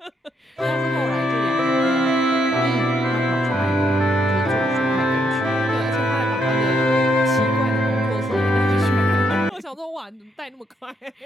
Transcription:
0.59 1.55 C3 medium
0.59 2.49 E4 soft
0.59 3.48 E4 medium
0.59 2.50 G4 soft
0.59 1.11 C5 medium
1.10 1.61 D5 medium
1.59 2.51 C4 medium
1.59 2.53 C4 medium
1.59 1.84 E5 medium
1.83 2.05 F5 medium
2.06 2.54 E5 medium
2.52 3.53 B2 medium
2.52 3.48 B2 soft
2.52 4.43 D4 soft
2.52 4.44 G4 soft
2.52 2.66 E5 medium
2.80 2.90 D5 medium
3.04 3.53 C5 medium
3.51 4.44 G2 medium
3.51 4.48 G2 medium
3.51 4.49 D4 medium
3.51 4.00 B4 medium
4.00 4.47 A4 medium
4.45 5.40 C3 medium
4.45 5.43 C3 medium
4.45 5.43 C4 medium
4.45 8.29 E4 medium
4.45 8.29 G4 soft
4.45 4.95 G4 medium
4.97 5.44 A4 medium
5.44 6.37 A2 medium
5.44 6.39 A2 medium
5.44 6.39 E4 medium
5.44 5.68 G4 medium
5.69 5.79 A4 medium
5.93 6.41 B4 medium
6.41 7.34 C3 soft
6.41 7.39 C3 medium
6.41 6.88 E4 medium
6.41 8.07 C5 loud
6.89 8.31 C4 medium
7.37 8.33 A2 medium
7.37 8.30 A2 medium
8.29 9.28 G2 medium
8.29 9.49 B3 soft
8.29 9.49 D4 medium
8.29 9.49 G4 medium
8.34 9.26 G2 medium
8.34 9.31 B3 medium
8.34 8.79 G4 medium
8.82 9.31 A4 medium
9.30 9.49 G3 medium
9.30 9.49 E4 medium
9.30 9.49 B4 medium

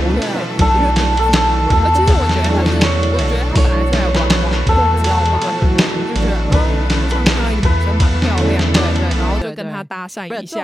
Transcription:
0.00 0.19 C#2 medium
0.00 6.48 B2 medium
0.00 0.61 D3 medium
0.00 0.57 E3 medium
0.00 6.48 E3 medium
0.00 0.61 A3 medium
0.00 0.61 C#4 loud
0.00 6.48 A4 medium
0.00 0.55 B4 medium
0.00 0.11 D5 medium
0.00 1.06 E5 loud
0.22 ride medium
0.57 1.67 B1 loud
0.57 2.40 E3 medium
0.57 2.41 F#3 medium
0.57 2.41 A3 medium
0.57 6.48 F#4 medium
0.57 kick loud
0.57 ride medium
0.61 2.42 D4 medium
0.61 1.19 A4 medium
0.96 snare medium
0.96 ride medium
1.17 1.72 A4 loud
1.17 ride soft
1.33 snare loud
1.33 ride medium
1.70 3.20 E2 loud
1.70 4.65 A4 loud
1.70 kick loud
1.70 ride medium
2.07 kick loud
2.07 ride medium
2.29 snare soft
2.43 2.63 E3 medium
2.43 2.64 F#3 medium
2.43 2.64 A3 medium
2.43 2.64 D4 loud
2.43 ride medium
2.66 snare soft
2.81 3.57 C#5 medium
2.81 snare loud
2.81 ride medium
3.03 ride soft
3.19 3.52 B1 medium
3.19 ride medium
3.53 4.64 B1 medium
3.53 5.36 E3 medium
3.53 5.36 F#3 medium
3.53 5.37 A3 medium
3.53 kick loud
3.53 open hi-hat medium
3.57 5.38 D4 medium
3.57 6.12 C#5 loud
3.93 snare soft
3.93 ride medium
4.15 6.54 B4 medium
4.15 snare medium
4.30 snare loud
4.30 ride medium
4.51 snare soft
4.67 5.38 E2 loud
4.67 7.62 A4 medium
4.67 kick medium
4.67 ride medium
5.04 ride medium
5.26 ride soft
5.42 ride medium
5.61 5.76 E3 medium
5.61 5.76 F#3 medium
5.61 5.77 A3 medium
5.61 5.77 F#4 medium
5.61 kick loud
5.78 snare loud
5.78 ride medium
6.13 6.48 A1 medium
6.13 6.47 E3 medium
6.13 6.48 F#3 medium
6.13 6.48 A3 medium
6.13 6.49 D4 medium
6.13 ride medium
6.49 7.60 B1 medium
6.49 8.32 D3 medium
6.49 8.33 E3 medium
6.49 9.42 E3 medium
6.49 8.34 A3 medium
6.49 9.42 B3 medium
6.49 9.42 E4 medium
6.49 9.42 A4 medium
6.49 kick loud
6.49 ride medium
6.54 8.34 C#4 medium
6.54 7.11 B4 loud
6.90 snare soft
6.90 ride medium
7.11 7.65 B4 medium
7.11 ride soft
7.26 snare loud
7.26 ride medium
7.63 9.13 E2 loud
7.63 9.42 B4 loud
7.63 kick loud
7.63 ride medium
8.00 kick loud
8.00 ride medium
8.22 snare soft
8.36 8.56 D3 medium
8.36 8.57 E3 medium
8.36 8.57 A3 medium
8.36 8.58 C#4 loud
8.36 ride medium
8.59 snare soft
8.74 9.42 D5 medium
8.74 snare loud
8.74 ride medium
8.96 ride soft
9.11 9.42 B1 medium
9.11 ride medium

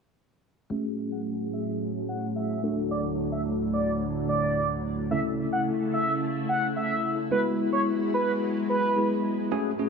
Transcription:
0.70 2.62 A2 medium
0.70 5.07 F#3 medium
0.70 2.59 A3 medium
0.70 2.59 C#4 medium
0.70 2.60 F#4 medium
0.70 2.61 G#4 medium
0.70 2.60 G#4 medium
0.70 0.79 E5 loud
1.12 1.21 F#5 medium
1.53 1.71 E5 medium
2.09 2.26 F#5 medium
2.36 2.75 E5 medium
2.63 5.08 D2 medium
2.63 5.08 A2 medium
2.63 4.79 A3 medium
2.63 4.80 D4 medium
2.63 4.80 F#4 medium
2.63 4.80 A4 medium
2.91 3.00 D5 loud
3.32 3.41 E5 medium
3.73 3.91 D5 medium
4.29 4.67 D5 medium
5.11 7.27 C#3 medium
5.11 7.29 C#3 medium
5.11 7.27 A3 medium
5.11 7.29 A3 medium
5.11 7.27 C#4 medium
5.11 9.47 E4 medium
5.11 7.27 E4 medium
5.11 7.27 A4 medium
5.11 5.20 E5 loud
5.53 5.61 F#5 medium
5.94 6.12 E5 medium
6.49 6.67 F#5 medium
6.76 7.15 E5 medium
7.31 9.49 F#3 medium
7.31 8.93 G#3 medium
7.31 9.49 G#3 medium
7.31 8.93 B3 medium
7.31 8.93 E4 medium
7.31 8.93 F#4 medium
7.31 7.40 B4 loud
7.73 7.82 C#5 medium
8.14 8.32 B4 medium
8.69 9.08 B4 medium
8.96 9.51 G#3 soft
8.96 9.51 B3 soft
8.96 9.51 E4 soft
8.96 9.51 G#4 medium
9.51 9.89 A2 medium
9.51 9.89 F#3 medium
9.51 9.89 G#3 medium
9.51 9.70 A3 loud
9.51 9.70 C#4 medium
9.51 9.70 F#4 medium
9.51 9.70 G#4 loud
9.79 9.89 A3 medium
9.79 9.89 C#4 medium
9.79 9.89 F#4 medium
9.79 9.89 G#4 medium

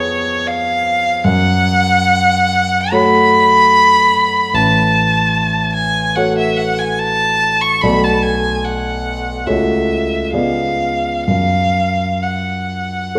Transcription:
0.00 1.20 F2 medium
0.00 1.20 B3 soft
0.00 1.20 G#4 soft
0.00 0.49 C#5 medium
0.00 1.20 C#5 medium
0.48 1.26 F5 medium
1.24 4.51 F#2 medium
1.24 2.93 F#5 loud
2.92 4.51 A3 soft
2.92 4.51 F#4 medium
2.92 4.51 C#5 medium
2.92 4.56 B5 loud
4.54 7.79 A1 medium
4.54 5.75 A5 medium
5.75 6.17 G#5 medium
6.16 7.79 A3 soft
6.16 7.79 F#4 soft
6.16 7.79 C#5 soft
6.16 6.37 F#5 medium
6.38 6.59 E5 medium
6.57 6.80 F#5 medium
6.79 7.01 G#5 medium
6.99 7.63 A5 medium
7.62 7.83 C#6 medium
7.82 9.43 B1 medium
7.82 9.43 A3 soft
7.82 9.43 F#4 soft
7.82 9.43 D5 soft
7.82 8.06 B5 medium
8.04 8.25 A5 medium
8.23 8.67 G#5 medium
8.65 9.48 F#5 medium
9.46 10.31 C#2 soft
9.46 10.29 A3 soft
9.46 10.30 F#4 soft
9.46 10.30 C#5 soft
9.46 10.33 E5 medium
10.33 11.24 C#2 soft
10.33 11.23 B3 soft
10.33 11.23 G#4 soft
10.33 11.23 D5 soft
10.33 11.25 F5 medium
11.27 13.18 F#2 soft
11.27 12.24 F5 medium
12.23 13.18 F#5 medium
13.15 13.18 A3 soft
13.15 13.18 A4 soft

